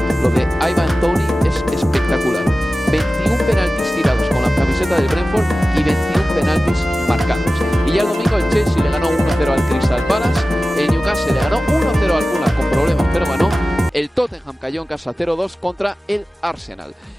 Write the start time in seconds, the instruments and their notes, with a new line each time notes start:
Already playing: grand piano E3 F3 C4 D4 C5, muted trumpet C5
0.00 grand piano E4 A4
0.10 log drum bass C2, cross-stick, open hi-hat, shaker
0.24 log drum bass D2, shaker
0.35 log drum bass D2, grand piano F3 C4 D4 E4 G4, muted trumpet A4, kick, shaker
0.51 shaker
0.62 open hi-hat, shaker
0.76 log drum bass C2, grand piano F3 C4 D4 E4 C5, shaker
0.88 muted trumpet A4, kick, clap, shaker
1.03 shaker
1.15 log drum bass D2, open hi-hat, shaker
1.29 grand piano F3 C4 D4 E4 A4, cross-stick, shaker
1.41 log drum bass C2, muted trumpet C5, kick, shaker
1.56 cross-stick, shaker
1.67 grand piano F3 C4 D4 E4 A4, cross-stick, open hi-hat, shaker
1.81 log drum bass D2, shaker
1.94 muted trumpet D5, kick, clap, shaker
2.08 grand piano F3 C4 D4 E4 A4, shaker
2.21 open hi-hat, shaker
2.35 shaker
2.46 log drum bass C2, grand piano G3 C4 D4 D#4 A#4, muted trumpet D#5, kick, shaker
2.61 shaker
2.73 muted trumpet D5, open hi-hat, shaker
2.87 log drum bass A#1, grand piano G3 C4 D4 D#4 C5, shaker
2.99 muted trumpet C5, kick, clap, shaker
3.14 shaker
3.26 log drum bass C2, open hi-hat, shaker
3.39 grand piano G3 C4 D4 D#4 A#4, cross-stick, shaker
3.52 muted trumpet D5, kick, shaker
3.66 shaker
3.78 grand piano G3 C4 D4 D#4 A4, muted trumpet D#5, open hi-hat, shaker
3.92 shaker
4.04 log drum bass A1, muted trumpet D5, kick, clap, shaker
4.18 grand piano G3 C4 D4 D#4 A4, shaker
4.31 log drum bass A#1, muted trumpet C5, cross-stick, open hi-hat, shaker
4.45 log drum bass C2, shaker
4.56 log drum bass D#2, grand piano F#3 C#4 D#4 F4 A#4, kick, shaker
4.72 shaker
4.83 muted trumpet A#4, open hi-hat, shaker
4.97 log drum bass D2, grand piano F#3 C#4 D#4 F4 C5, cross-stick, shaker
5.09 muted trumpet G4, kick, clap, shaker
5.36 log drum bass D#2, muted trumpet F#4, open hi-hat, shaker
5.50 grand piano F#3 C#4 D#4 C#5 F5, cross-stick, shaker
5.62 kick, shaker
5.77 log drum bass D2, cross-stick, shaker
5.88 log drum bass D#2, grand piano F#3 C#4 D#4 F4 A#4, cross-stick, open hi-hat, shaker
6.02 shaker
6.15 log drum bass C#2, muted trumpet D#5, kick, clap, shaker
6.29 grand piano F#3 C#4 D#4 F4 C5, shaker
6.41 log drum bass D#2, muted trumpet D#5, open hi-hat, shaker
6.55 log drum bass C#2, shaker
6.67 log drum bass D2, grand piano F3 C4 D4 F4 A4, tonewheel organ F4 C5 F5, muted trumpet F5, kick, high agogo, shaker
6.82 shaker
6.94 open hi-hat, shaker
7.08 log drum bass C2, grand piano E3 C4 D4 E4 A4, tonewheel organ F4 C5 E5, shaker
7.14 grand piano F3
7.20 muted trumpet C5, kick, clap, high agogo, low woodblock, shaker
7.35 shaker
7.46 log drum bass D2, tonewheel organ F4 C5 E5, muted trumpet D5, open hi-hat, high agogo, shaker
7.60 grand piano F3 C4 D4 E4 A4, cross-stick, shaker
7.72 tonewheel organ F4 C5 E5, kick, high agogo, shaker
7.87 shaker
7.99 grand piano F3 C4 D4 E4 A4, open hi-hat, shaker
8.13 tonewheel organ F4 C5 E5, high agogo, shaker
8.25 log drum bass A1, muted trumpet C5, kick, clap, low woodblock, shaker
8.39 grand piano F3 C4 D4 E4 A4, tonewheel organ F4 C5 E5, shaker
8.52 log drum bass C2, cross-stick, open hi-hat, high agogo, shaker
8.66 log drum bass D2, shaker
8.72 muted trumpet C5
8.78 log drum bass D2, grand piano F3 C4 D4 E4 C5, tonewheel organ F4 C5 E5, muted trumpet A4, kick, high agogo, shaker
8.93 shaker
9.04 open hi-hat, shaker
9.18 log drum bass C2, grand piano F3 C4 D4 E4 C5, tonewheel organ F4 C5 E5, shaker
9.30 muted trumpet A4, kick, clap, high agogo, low woodblock, shaker
9.45 shaker
9.57 log drum bass D2, tonewheel organ F4 C5 E5, open hi-hat, high agogo, shaker
9.71 grand piano F3 C4 D4 E4 G4, cross-stick, shaker
9.83 log drum bass C2, tonewheel organ F4 C5 E5, muted trumpet C5, kick, high agogo, shaker
9.98 cross-stick, shaker
10.09 grand piano F3 C4 D4 E4 A4, cross-stick, open hi-hat, shaker
10.23 log drum bass D2, tonewheel organ F4 C5 E5, high agogo, shaker
10.36 muted trumpet D5, kick, clap, low woodblock, shaker
10.50 grand piano F3 C4 D4 E4 A4, shaker
10.62 tonewheel organ F4 C5 E5, open hi-hat, high agogo, shaker
10.77 shaker
10.88 log drum bass C2, grand piano G3 A#3 C4 D#4 A#4, tonewheel organ D#4 A#4 D#5, muted trumpet D#5, kick, high agogo, shaker
11.03 shaker
11.15 open hi-hat, shaker
11.29 log drum bass A#1, grand piano G3 C4 D4 D#4 A#4, tonewheel organ D#4 A#4 D5, shaker
11.41 muted trumpet C5, kick, clap, high agogo, low woodblock, shaker
11.56 shaker
11.67 log drum bass C2, tonewheel organ D#4 A#4 D5, open hi-hat, high agogo, shaker
11.81 grand piano G3 C4 D4 D#4 A4, cross-stick, shaker
11.94 tonewheel organ D#4 A#4 D5, muted trumpet D5, kick, high agogo, shaker
12.08 shaker
12.20 grand piano G3 C4 D4 D#4 A#4, open hi-hat, shaker
12.34 tonewheel organ D#4 A#4 D5, high agogo, shaker
12.46 log drum bass A1, muted trumpet C5, kick, clap, low woodblock, shaker
12.60 grand piano G3 C4 D4 D#4 A#4, tonewheel organ D#4 A#4 D5, shaker
12.73 log drum bass A#1, cross-stick, open hi-hat, high agogo, shaker
12.87 log drum bass C2, shaker
12.94 muted trumpet C5
12.98 log drum bass D#2, grand piano F#3 C#4 D#4 F4 A#4, tonewheel organ F4 F#4 C#5, muted trumpet A#4, kick, high agogo, shaker
13.14 shaker
13.25 open hi-hat, shaker
13.39 log drum bass D2, grand piano F3 C#4 D#4 F4 G#4, tonewheel organ F4 F#4 C#5, cross-stick, shaker
13.46 grand piano F#3
13.52 muted trumpet A#4, kick, clap, high agogo, low woodblock, shaker
13.78 log drum bass D#2, tonewheel organ F4 F#4 C#5, open hi-hat, high agogo, shaker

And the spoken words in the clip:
lo de Ivan Tony es espectacular. 21 penaltis tirados con la camiseta del Brentford y 21 penaltis marcados. Y ya el domingo el Chelsea le ganó 1-0 al Crystal Palace, el Newcastle le ganó 1-0 al Fulham con problemas, pero ganó. El Tottenham cayó en casa 0-2 contra el Arsenal.